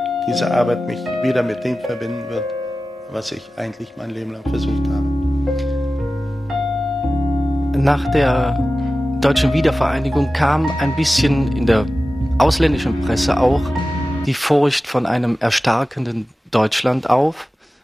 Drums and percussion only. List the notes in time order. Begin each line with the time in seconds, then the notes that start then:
10.66 snare
11.17 high tom
11.69 mid tom
11.95 mid tom
12.21 floor tom
12.46 floor tom
12.72 kick, floor tom, crash
13.50 floor tom
13.77 snare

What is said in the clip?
diese Arbeit mich wieder mit dem verbinden wird, was ich eigentlich mein Leben lang versucht habe. Nach der deutschen Wiedervereinigung kam ein bisschen in der ausländischen Presse auch die Furcht von einem erstarkenden Deutschland auf.